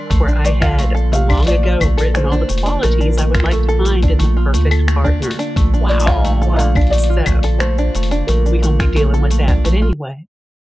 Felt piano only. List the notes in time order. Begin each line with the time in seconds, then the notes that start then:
0.45 D5
0.61 F5
1.13 F5
1.47 D5
2.15 C5
2.83 A#4
3.51 A4
5.89 D5
6.06 F5
6.56 F5
6.90 D5
7.59 C5
8.27 A#4
8.96 A4